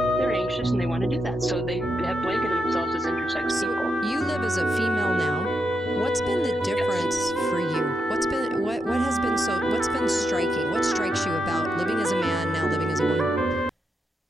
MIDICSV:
0, 0, Header, 1, 3, 480
1, 0, Start_track
1, 0, Key_signature, 1, "minor"
1, 0, Tempo, 802139
1, 1088, Time_signature, 6, 3, 24, 8
1, 2054, Tempo, 769231
1, 2534, Tempo, 821918
1, 3494, Tempo, 762389
1, 4934, Tempo, 749064
1, 8497, End_track
2, 0, Start_track
2, 0, Title_t, "Oboe"
2, 0, Program_c, 0, 68
2, 0, Note_on_c, 0, 75, 86
2, 359, Note_off_c, 0, 75, 0
2, 1085, Note_on_c, 0, 69, 78
2, 1820, Note_on_c, 0, 67, 62
2, 1829, Note_off_c, 0, 69, 0
2, 2532, Note_off_c, 0, 67, 0
2, 2535, Note_on_c, 0, 66, 75
2, 3263, Note_on_c, 0, 71, 69
2, 3272, Note_off_c, 0, 66, 0
2, 3970, Note_off_c, 0, 71, 0
2, 3974, Note_on_c, 0, 71, 69
2, 4450, Note_on_c, 0, 72, 64
2, 4460, Note_off_c, 0, 71, 0
2, 4568, Note_on_c, 0, 71, 68
2, 4578, Note_off_c, 0, 72, 0
2, 4686, Note_on_c, 0, 69, 67
2, 4695, Note_off_c, 0, 71, 0
2, 5241, Note_off_c, 0, 69, 0
2, 5402, Note_on_c, 0, 67, 76
2, 5887, Note_on_c, 0, 71, 72
2, 5896, Note_off_c, 0, 67, 0
2, 6002, Note_on_c, 0, 69, 70
2, 6011, Note_off_c, 0, 71, 0
2, 6121, Note_on_c, 0, 71, 71
2, 6131, Note_off_c, 0, 69, 0
2, 6605, Note_off_c, 0, 71, 0
2, 6611, Note_on_c, 0, 69, 77
2, 6721, Note_on_c, 0, 66, 64
2, 6730, Note_off_c, 0, 69, 0
2, 6851, Note_on_c, 0, 67, 76
2, 6860, Note_off_c, 0, 66, 0
2, 7196, Note_on_c, 0, 66, 64
2, 7206, Note_off_c, 0, 67, 0
2, 7322, Note_on_c, 0, 67, 72
2, 7332, Note_off_c, 0, 66, 0
2, 7445, Note_on_c, 0, 71, 77
2, 7454, Note_off_c, 0, 67, 0
2, 7557, Note_on_c, 0, 69, 74
2, 7567, Note_off_c, 0, 71, 0
2, 8049, Note_on_c, 0, 71, 78
2, 8058, Note_off_c, 0, 69, 0
2, 8182, Note_on_c, 0, 74, 74
2, 8191, Note_off_c, 0, 71, 0
2, 8289, Note_off_c, 0, 74, 0
2, 8292, Note_on_c, 0, 72, 83
2, 8497, Note_off_c, 0, 72, 0
2, 8497, End_track
3, 0, Start_track
3, 0, Title_t, "Grand piano"
3, 0, Program_c, 1, 0
3, 0, Control_c, 1, 64, 127
3, 0, Note_on_c, 1, 35, 53
3, 0, Note_on_c, 1, 47, 50
3, 0, Note_on_c, 1, 63, 38
3, 0, Note_on_c, 1, 66, 41
3, 0, Note_on_c, 1, 71, 44
3, 111, Note_off_c, 1, 63, 0
3, 111, Note_off_c, 1, 66, 0
3, 115, Note_off_c, 1, 71, 0
3, 135, Note_on_c, 1, 63, 41
3, 137, Note_on_c, 1, 66, 40
3, 137, Note_on_c, 1, 71, 47
3, 349, Note_off_c, 1, 63, 0
3, 350, Note_off_c, 1, 66, 0
3, 350, Note_off_c, 1, 71, 0
3, 371, Note_off_c, 1, 35, 0
3, 371, Note_off_c, 1, 47, 0
3, 371, Note_on_c, 1, 35, 50
3, 371, Note_on_c, 1, 47, 52
3, 602, Note_off_c, 1, 35, 0
3, 602, Note_off_c, 1, 47, 0
3, 613, Note_on_c, 1, 63, 43
3, 613, Note_on_c, 1, 66, 41
3, 616, Note_on_c, 1, 71, 47
3, 827, Note_off_c, 1, 63, 0
3, 827, Note_off_c, 1, 66, 0
3, 828, Note_off_c, 1, 71, 0
3, 848, Note_on_c, 1, 63, 44
3, 850, Note_on_c, 1, 66, 47
3, 854, Note_on_c, 1, 71, 45
3, 1064, Note_off_c, 1, 63, 0
3, 1065, Note_off_c, 1, 66, 0
3, 1067, Note_off_c, 1, 71, 0
3, 1092, Note_on_c, 1, 40, 46
3, 1098, Control_c, 1, 64, 0
3, 1213, Control_c, 1, 64, 127
3, 1325, Note_off_c, 1, 40, 0
3, 1339, Note_on_c, 1, 59, 30
3, 1339, Note_on_c, 1, 64, 33
3, 1345, Note_on_c, 1, 67, 38
3, 1555, Note_off_c, 1, 59, 0
3, 1555, Note_off_c, 1, 64, 0
3, 1559, Note_off_c, 1, 67, 0
3, 1578, Note_on_c, 1, 59, 36
3, 1578, Note_on_c, 1, 64, 34
3, 1582, Note_on_c, 1, 67, 34
3, 1795, Note_off_c, 1, 59, 0
3, 1795, Note_off_c, 1, 64, 0
3, 1797, Note_off_c, 1, 67, 0
3, 1818, Note_on_c, 1, 59, 36
3, 1819, Note_on_c, 1, 64, 32
3, 1822, Note_on_c, 1, 67, 38
3, 2031, Note_off_c, 1, 59, 0
3, 2032, Note_off_c, 1, 64, 0
3, 2033, Note_off_c, 1, 67, 0
3, 2053, Note_on_c, 1, 59, 36
3, 2057, Note_on_c, 1, 67, 39
3, 2058, Note_on_c, 1, 64, 36
3, 2271, Note_off_c, 1, 59, 0
3, 2273, Note_off_c, 1, 64, 0
3, 2273, Note_off_c, 1, 67, 0
3, 2296, Note_on_c, 1, 59, 38
3, 2301, Note_on_c, 1, 64, 35
3, 2302, Note_on_c, 1, 67, 42
3, 2511, Note_off_c, 1, 59, 0
3, 2514, Note_off_c, 1, 64, 0
3, 2514, Note_off_c, 1, 67, 0
3, 2536, Note_on_c, 1, 42, 43
3, 2546, Control_c, 1, 64, 0
3, 2651, Control_c, 1, 64, 127
3, 2762, Note_off_c, 1, 42, 0
3, 2771, Note_on_c, 1, 59, 33
3, 2776, Note_on_c, 1, 63, 34
3, 2776, Note_on_c, 1, 69, 36
3, 2993, Note_off_c, 1, 59, 0
3, 2996, Note_off_c, 1, 63, 0
3, 2996, Note_off_c, 1, 69, 0
3, 3023, Note_on_c, 1, 59, 33
3, 3024, Note_on_c, 1, 63, 33
3, 3026, Note_on_c, 1, 69, 38
3, 3242, Note_off_c, 1, 59, 0
3, 3242, Note_off_c, 1, 63, 0
3, 3243, Note_off_c, 1, 69, 0
3, 3266, Note_on_c, 1, 59, 35
3, 3271, Note_on_c, 1, 63, 34
3, 3271, Note_on_c, 1, 69, 35
3, 3473, Note_off_c, 1, 59, 0
3, 3476, Note_off_c, 1, 63, 0
3, 3476, Note_off_c, 1, 69, 0
3, 3502, Note_on_c, 1, 59, 37
3, 3502, Note_on_c, 1, 63, 36
3, 3505, Note_on_c, 1, 69, 43
3, 3714, Note_off_c, 1, 59, 0
3, 3715, Note_off_c, 1, 63, 0
3, 3716, Note_off_c, 1, 69, 0
3, 3740, Note_on_c, 1, 59, 38
3, 3741, Note_on_c, 1, 63, 35
3, 3746, Note_on_c, 1, 69, 38
3, 3951, Note_off_c, 1, 59, 0
3, 3951, Note_off_c, 1, 63, 0
3, 3954, Note_off_c, 1, 69, 0
3, 3974, Note_on_c, 1, 43, 40
3, 3983, Control_c, 1, 64, 0
3, 4095, Control_c, 1, 64, 127
3, 4203, Note_off_c, 1, 43, 0
3, 4215, Note_on_c, 1, 59, 30
3, 4219, Note_on_c, 1, 64, 34
3, 4220, Note_on_c, 1, 67, 36
3, 4428, Note_off_c, 1, 59, 0
3, 4430, Note_off_c, 1, 64, 0
3, 4431, Note_off_c, 1, 67, 0
3, 4454, Note_on_c, 1, 59, 36
3, 4457, Note_on_c, 1, 64, 37
3, 4461, Note_on_c, 1, 67, 39
3, 4671, Note_off_c, 1, 59, 0
3, 4672, Note_off_c, 1, 64, 0
3, 4674, Note_off_c, 1, 67, 0
3, 4694, Note_on_c, 1, 59, 38
3, 4695, Note_on_c, 1, 67, 40
3, 4696, Note_on_c, 1, 64, 36
3, 4911, Note_off_c, 1, 59, 0
3, 4912, Note_off_c, 1, 64, 0
3, 4912, Note_off_c, 1, 67, 0
3, 4940, Note_on_c, 1, 59, 40
3, 4941, Note_on_c, 1, 64, 40
3, 4943, Note_on_c, 1, 67, 40
3, 5155, Note_off_c, 1, 59, 0
3, 5156, Note_off_c, 1, 64, 0
3, 5157, Note_off_c, 1, 67, 0
3, 5176, Note_on_c, 1, 59, 37
3, 5180, Note_on_c, 1, 64, 41
3, 5182, Note_on_c, 1, 67, 44
3, 5390, Note_off_c, 1, 59, 0
3, 5392, Note_off_c, 1, 64, 0
3, 5393, Note_off_c, 1, 67, 0
3, 5415, Note_on_c, 1, 40, 47
3, 5425, Control_c, 1, 64, 0
3, 5533, Control_c, 1, 64, 127
3, 5646, Note_off_c, 1, 40, 0
3, 5651, Note_on_c, 1, 59, 34
3, 5653, Note_on_c, 1, 64, 36
3, 5654, Note_on_c, 1, 67, 37
3, 5868, Note_off_c, 1, 59, 0
3, 5869, Note_off_c, 1, 64, 0
3, 5869, Note_off_c, 1, 67, 0
3, 5891, Note_on_c, 1, 59, 37
3, 5895, Note_on_c, 1, 64, 39
3, 5897, Note_on_c, 1, 67, 40
3, 6108, Note_off_c, 1, 59, 0
3, 6110, Note_off_c, 1, 64, 0
3, 6111, Note_off_c, 1, 67, 0
3, 6134, Note_on_c, 1, 59, 39
3, 6137, Note_on_c, 1, 64, 38
3, 6140, Note_on_c, 1, 67, 42
3, 6349, Note_off_c, 1, 59, 0
3, 6351, Note_off_c, 1, 64, 0
3, 6352, Note_off_c, 1, 67, 0
3, 6375, Note_on_c, 1, 59, 43
3, 6376, Note_on_c, 1, 64, 42
3, 6381, Note_on_c, 1, 67, 43
3, 6588, Note_off_c, 1, 59, 0
3, 6588, Note_off_c, 1, 64, 0
3, 6591, Note_off_c, 1, 67, 0
3, 6616, Note_on_c, 1, 59, 42
3, 6619, Note_on_c, 1, 64, 39
3, 6621, Note_on_c, 1, 67, 49
3, 6825, Note_off_c, 1, 59, 0
3, 6826, Note_off_c, 1, 64, 0
3, 6828, Note_off_c, 1, 67, 0
3, 6849, Note_on_c, 1, 43, 48
3, 6854, Control_c, 1, 64, 0
3, 6958, Control_c, 1, 64, 127
3, 7075, Note_off_c, 1, 43, 0
3, 7087, Note_on_c, 1, 59, 36
3, 7087, Note_on_c, 1, 64, 42
3, 7299, Note_off_c, 1, 59, 0
3, 7299, Note_off_c, 1, 64, 0
3, 7324, Note_on_c, 1, 59, 38
3, 7329, Note_on_c, 1, 64, 41
3, 7540, Note_off_c, 1, 59, 0
3, 7543, Note_off_c, 1, 64, 0
3, 7568, Note_on_c, 1, 42, 52
3, 7573, Control_c, 1, 64, 0
3, 7663, Control_c, 1, 64, 127
3, 7800, Note_off_c, 1, 42, 0
3, 7812, Note_on_c, 1, 57, 38
3, 7814, Note_on_c, 1, 66, 45
3, 7815, Note_on_c, 1, 62, 39
3, 8027, Note_off_c, 1, 57, 0
3, 8028, Note_off_c, 1, 66, 0
3, 8029, Note_off_c, 1, 62, 0
3, 8052, Note_on_c, 1, 57, 40
3, 8055, Note_on_c, 1, 62, 43
3, 8061, Note_on_c, 1, 66, 46
3, 8268, Note_off_c, 1, 57, 0
3, 8270, Note_off_c, 1, 62, 0
3, 8273, Note_off_c, 1, 66, 0
3, 8291, Note_on_c, 1, 40, 44
3, 8300, Control_c, 1, 64, 0
3, 8419, Control_c, 1, 64, 127
3, 8497, Note_off_c, 1, 40, 0
3, 8497, End_track
0, 0, End_of_file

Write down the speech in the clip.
they're anxious and they want to do that. So they have blanketed themselves as intersex so people. you live as a female now. What's been the difference for you? What's been what what has been so what's been striking? What strikes you about living as a man now living as a woman?